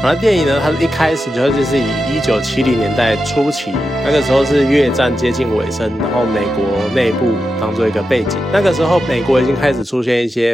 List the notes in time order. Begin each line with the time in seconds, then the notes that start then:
Already playing: B1 G2 C4 D4 F4 G4 C5 E5
0.35 E1 E3 B3 D4 E4 G#4 B4 E5
1.47 A1 A2 A3 C4 E4 G4 A4 C5 E5
2.24 C2
2.60 G1 G2 B3 D4 F4 G4 A4 C5 F5
2.66 C4
3.73 C2 C3 C4 D4 E4 G4 A4 E5
4.50 E2
4.87 C4 D4 E4 G4 A4 C5
5.99 D2 D3 C4 D4 E4 F#4 G#4 C5
6.08 A4
6.75 F#2 D5
7.12 C4 D4 E4 F#4 C5
7.71 C5
7.90 A4
8.25 G1 G2 A#3 D4 F4 G4 A4
8.29 B3 B4
9.01 B1
9.37 B3 D4 F4 G4 A4